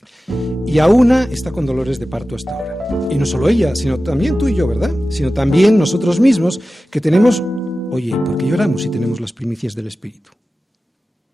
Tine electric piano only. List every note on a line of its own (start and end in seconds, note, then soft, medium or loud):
0.28 2.86 F#3 medium
0.28 2.87 B3 medium
0.28 2.87 E4 medium
0.32 2.88 A4 medium
2.47 2.58 D5 soft
2.47 2.58 F#5 medium
2.59 2.79 B4 medium
2.59 2.79 D5 medium
2.80 3.11 C#5 soft
2.80 3.11 E5 medium
2.89 4.18 G3 medium
2.89 4.18 C4 medium
2.89 4.19 F4 medium
2.89 4.20 A4 medium
4.20 5.48 F3 medium
4.20 5.49 A#3 medium
4.20 5.50 D#4 medium
4.24 4.31 G4 medium
4.30 5.54 G#4 medium
5.50 6.55 F#3 medium
5.50 6.56 B3 medium
5.50 6.56 E4 medium
5.50 6.56 A4 medium
7.12 7.94 F#3 medium
7.12 7.94 B3 medium
7.12 7.95 E4 medium
7.12 7.95 B4 medium
8.11 9.16 D3 medium
8.11 9.16 G3 medium
8.11 9.17 C4 medium
8.11 9.17 F4 medium
8.11 9.17 A4 medium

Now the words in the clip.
y a una está con dolores de parto hasta ahora. Y no solo ella, sino también tú y yo, ¿verdad? Sino también nosotros mismos, que tenemos, oye, ¿y por qué lloramos si tenemos las primicias del Espíritu?